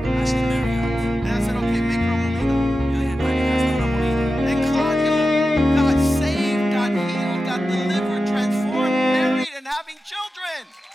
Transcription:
<<
  \new Staff \with { instrumentName = "French horn section" } { \time 4/4 \key bes \minor \tempo 4 = 76 <bes f' bes'>1 | <bes ges' ees''>1 | <c' aes' f''>1 | }
  \new Staff \with { instrumentName = "Tine electric piano" } { \time 4/4 \key bes \minor <des bes f'>4 <bes des' f'>4 <bes des' f'>4 <bes des' aes'>4 | <bes ees' ges'>4 <bes ees' ges'>4 <bes ees' aes'>4 <bes ees' ges'>4 | <aes c' f'>4 <aes c' aes'>4 <aes c' aes'>4 <aes c' ees'>4 | }
  \new Staff \with { instrumentName = "Tine electric piano" } { \clef bass \time 4/4 \key bes \minor bes,4. r2 r8 | ees4. r2 r8 | r1 | }
  \new Staff \with { instrumentName = "Clean electric guitar" } { \time 4/4 \key bes \minor <bes, f'>16 bes16 f'16 des'16 bes16 des'16 bes16 des'16 <bes, f'>16 bes16 f'16 des'16 bes16 des'16 bes16 des'16 | <ees ges'>16 bes16 ges'16 ees'16 bes16 ees'16 bes16 ees'16 <ees ges'>16 bes16 ges'16 ees'16 bes16 ees'16 bes16 ees'16 | f'16 aes16 f'16 c'16 aes16 c'16 aes16 c'16 <f, f'>16 aes16 f'16 c'16 aes16 c'16 aes16 c'16 | }
  \new Staff \with { instrumentName = "Cello" } { \time 4/4 \key bes \minor c'8. bes8. aes8 bes4 des'8. r16 | c'8. bes8. des'8 ees'4 des'8. r16 | aes8. f8. ges8 aes4 c'4 | }
  \new Staff \with { instrumentName = "Fingered electric bass" } { \clef bass \time 4/4 \key bes \minor bes,,8. bes,,8. bes,,4 f,8 bes,,8 des,8 | ees,8. c,8. bes,,4. ees,8 ees,8 | r1 | }
>>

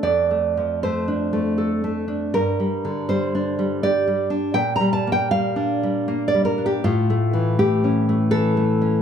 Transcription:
\new Staff \with { instrumentName = "Nylon-string guitar" } { \time 3/4 \key g \dorian \tempo 4 = 80 << { d''4 c''4. r8 | bes'4 c''4 d''4 | g''16 bes''16 a''16 g''16 f''4~ f''16 d''16 bes'16 g'16 | f'4 g'4 a'4 | } \\ { \tuplet 3/2 { f,8 a8 f8 a8 d'8 a8 a'8 a8 d'8 } | \tuplet 3/2 { g,8 g8 d8 g8 d'8 g8 g'8 g8 d'8 } | \tuplet 3/2 { bes,8 g8 bes8 g8 d'8 g8 bes8 g8 d'8 } | \tuplet 3/2 { a,8 a8 e8 a8 cis'8 a8 e8 a8 cis'8 } | } >> }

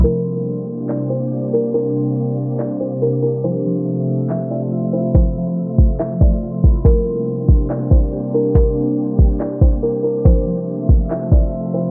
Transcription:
<<
  \new Staff \with { instrumentName = "Kalimba" } { \time 4/4 \key bes \lydian \tempo 4 = 141 bes'4 r4 d''8 c''4 bes'8 | bes'4 r4 d''8 c''8 bes'8 bes'8 | c''4 r4 e''8 d''4 c''8 | c''4 r4 e''8 d''8 r4 |
bes'4 r4 d''8 c''4 bes'8 | bes'4 r4 d''8 c''8 bes'8 bes'8 | c''4 r4 e''8 d''4 c''8 | }
  \new Staff \with { instrumentName = "Synth texture" } { \time 4/4 \key bes \lydian <bes g' c'' d''>1~ | <bes g' c'' d''>1 | <a f' e''>1~ | <a f' e''>1 |
<bes g' c'' d''>1~ | <bes g' c'' d''>1 | <a f' e''>1 | }
  \new Staff \with { instrumentName = "Harp" } { \time 4/4 \key bes \lydian c'8 c'4. c'4 g'8 d'8 | c'8 c'4. c'4 g'8 d'8 | f8 f4. f4 f'8 e'8 | f8 f4. f4 f'8 e'8 |
c'8 c'4. c'4 g'8 d'8 | c'8 c'4. c'4 g'8 d'8 | f8 f4. f4 f'8 e'8 | }
  \new Staff \with { instrumentName = "Ambient pad" } { \time 4/4 \key bes \lydian << { <g bes d'>1~ | <g bes d'>1 | <f a e''>1~ | <f a e''>1 |
<g bes d'>1~ | <g bes d'>1 | <f a e''>1 | } \\ { c1~ | c1~ | c1~ | c1 |
c1~ | c1 | c1 | } >> }
  \new DrumStaff \with { instrumentName = "Drums" } \drummode { \time 4/4 r4 r4 hc4 r4 | r4 r4 hc4 r4 | r4 r4 hc4 r4 | bd4 r8 bd8 hc8 bd8 r8 bd8 |
bd4 r8 bd8 hc8 bd8 r4 | bd4 r8 bd8 hc8 bd8 r4 | bd4 r8 bd8 hc8 bd8 r4 | }
>>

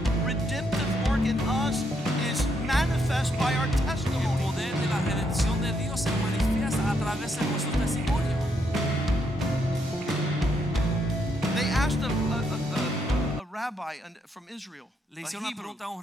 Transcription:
<<
  \new Staff \with { instrumentName = "Steel-string acoustic guitar" } { \time 4/4 \key d \lydian \tempo 4 = 90 <a, e a cis' e'>8 <a cis' e'>8 <e a cis' e'>8 <a d' fis'>8 <d a d' fis'>8 <a d' fis'>8 <d a d' fis'>8 <a d' fis'>8 | <e, b, e gis b e'>8 <e gis b e'>8 <e gis b e'>8 <f a c' f'>8 <f, c f a c' f'>8 <f a c' f'>8 <f a c' f'>8 <f a c' f'>8 | <a, e a cis' e'>8 <a cis' e'>8 <e a cis' e'>8 <a d' fis'>8 <d a d' fis'>8 <a d' fis'>8 <d a d' fis'>8 <a d' fis'>8 | <e, b, e gis b e'>8 <e gis b e'>8 <e gis b e'>8 <f a c' f'>8 <f, c f a c' f'>8 <f a c' f'>8 <f a c' f'>8 <f a c' f'>8 |
<a, e a cis' e'>8 <a cis' e'>8 <e a cis' e'>8 <a d' fis'>8 <d a d' fis'>8 <a d' fis'>8 <d a d' fis'>8 <a d' fis'>8 | }
  \new Staff \with { instrumentName = "Overdriven electric guitar" } { \clef bass \time 4/4 \key d \lydian <a, e>4 <a, fis>8 <d a>8 <d a>4 <d b>8 <d b>8 | <e, b,>4 <e, cis>8 <f, c>8 <f, c>4 <f, d>8 <f, d>8 | <a, e>4 <a, fis>8 <d a>8 <d a>4 <d b>8 <d b>8 | <e, b,>4 <e, cis>8 <f, c>8 <f, c>4 <f, d>8 <f, d>8 |
<a, e>4 <a, fis>8 <d a>8 <d a>4 <d b>8 <d b>8 | }
  \new Staff \with { instrumentName = "Overdriven electric guitar" } { \clef bass \time 4/4 \key d \lydian <a, e>4 <a, fis>8 <d a>8 <d a>4 <d b>8 <d b>8 | <e, b,>4 <e, cis>8 <f, c>8 <f, c>4 <f, d>8 <f, d>8 | <a, e>4 <a, fis>8 <d a>8 <d a>4 <d b>8 <d b>8 | <e, b,>4 <e, cis>8 <f, c>8 <f, c>4 <f, d>8 <f, d>8 |
<a, e>4 <a, fis>8 <d a>8 <d a>4 <d b>8 <d b>8 | }
  \new Staff \with { instrumentName = "Fingered electric bass" } { \clef bass \time 4/4 \key d \lydian a,,8 r16 a,,8 r16 d,16 r16 a,,8 r16 d8 r16 cis,16 r16 | e,8. e,8 r16 f,8 f,8 r16 f8. b,,8 | a,,8 r16 a,,8 r16 d,16 r16 a,,8 r16 d8 r16 d,16 r16 | e,8. e,8 r16 f,8 f,8 r16 f8 r16 f8 |
a,,8 r16 cis,8 r16 d,16 r16 a,,8 r16 d8 r16 d,16 r16 | }
  \new DrumStaff \with { instrumentName = "Drums" } \drummode { \time 4/4 <hho bd>8 hho8 <hho sn>8 <hho bd>8 hho8 hho8 <hho sn>8 <hho bd>8 | <hho bd>8 hho8 <hho sn>8 <hho bd>8 hho8 hho8 sn16 tommh16 toml16 tomfh16 | <hho bd>8 hho8 <hho sn>8 <hho bd>8 hho8 hho8 <hho sn>8 <hho bd>8 | <hho bd>8 hho8 <hho sn>8 <hho bd>8 hho8 hho8 <hho sn>8 <hho bd>8 |
<hho bd>8 hho8 <hho sn>8 <hho bd>8 hho8 hho8 <hho sn>8 <hho bd>8 | }
>>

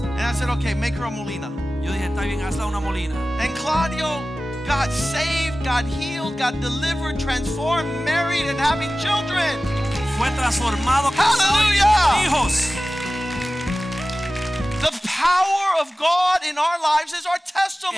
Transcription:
<<
  \new Staff \with { instrumentName = "Trumpet" } { \time 4/4 \key cis \minor \tempo 4 = 97 gis'4 r2. | r8 b'8 cis''4 dis''8 cis''8 b'8 dis''8 | e''4 r2. | r8 b'8 cis''4 e''8 dis''8 cis''8 cis''8 |
gis'4 r2. | r8 b'4. cis''8 e''8 dis''8 cis''8 | }
  \new Staff \with { instrumentName = "Clean electric guitar" } { \time 4/4 \key cis \minor r8 gis8 dis'8 gis8 e8 dis'8 gis8 e8 | dis8 dis'8 fis'8 dis'8 b8 fis'8 dis'8 b8 | r8 dis'8 gis'8 dis'8 gis8 gis'8 dis'8 gis8 | e8 cis'8 a'8 cis'8 b8 a'8 cis'8 b8 |
r8 dis'8 gis'8 dis'8 gis8 gis'8 dis'8 gis8 | dis8 dis'8 fis'4 b8 fis'8 dis'8 b8 | }
  \new Staff \with { instrumentName = "Steel-string acoustic guitar" } { \time 4/4 \key cis \minor cis8 dis'8 cis'8 gis'8 gis8 dis'8 gis'8 cis'8 | b,8 dis'8 b8 b'8 fis8 dis'8 a'16 b'16 b8 | cis8 dis'8 cis'8 gis'8 gis8 dis'8 gis'8 cis'8 | a8 e'8 cis'8 b'8 cis'8 e'8 b'8 cis'8 |
cis8 dis'8 cis'8 gis'8 gis8 dis'8 gis'8 cis'8 | b,8 dis'8 b8 b'8 fis4 b'8 b8 | }
  \new Staff \with { instrumentName = "Upright bass" } { \clef bass \time 4/4 \key cis \minor cis,4. dis,8. r16 cis,4 fis,,8 | b,,4. dis,8 b,,4. gis,,8 | cis,4. dis,8. r16 cis,4 e,,8 | a,,4. cis,8 a,,4. gis,,8 |
cis,4. dis,8. r16 cis,4 fis,,8 | b,,4. dis,8 b,,4. gis,,8 | }
>>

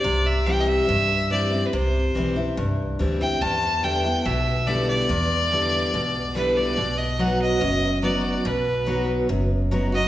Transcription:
<<
  \new Staff \with { instrumentName = "Fiddle" } { \time 4/4 \key c \lydian \tempo 4 = 143 d''8 e''8 \tuplet 3/2 { g''8 dis''16 e''8.~ } e''4 \tuplet 3/2 { d''4~ d''16 b'16 } | c''4. r2 g''8 | a''4 g''4 e''4 d''8 d''8~ | d''2. b'8 d''8~ |
d''8 dis''8 fis''8 dis''4. d''4 | b'4. r2 dis''8 | }
  \new Staff \with { instrumentName = "Steel-string acoustic guitar" } { \time 4/4 \key c \lydian << { r4 <e g c' e'>4 r4 <e g c' e'>8 <c' e'>8 | r4 <e g c' e'>8 <c' e'>8 r4 <e g c' e'>8 <c' e'>8 | r4 <d g b e'>8 <b e'>8 r4 <d g b e'>4 | r4 <d g b e'>4 r4 <d g b e'>4 |
r4 <fis b dis' fis'>4 r4 <fis b dis' fis'>4 | r4 <fis b dis' fis'>4 r4 <fis b dis' fis'>8 <dis' fis'>8 | } \\ { c2 g,2 | c2 g,2 | e,2 b,2 | e,2 b,2 |
b,2 fis,2 | b,2 fis,2 | } >> }
  \new Staff \with { instrumentName = "Upright bass" } { \clef bass \time 4/4 \key c \lydian c,2 g,2 | c,4 b,,4 c,4 d,4 | e,2 b,,2 | e,2 b,,2 |
b,,2 fis,,2 | b,,2 fis,,2 | }
>>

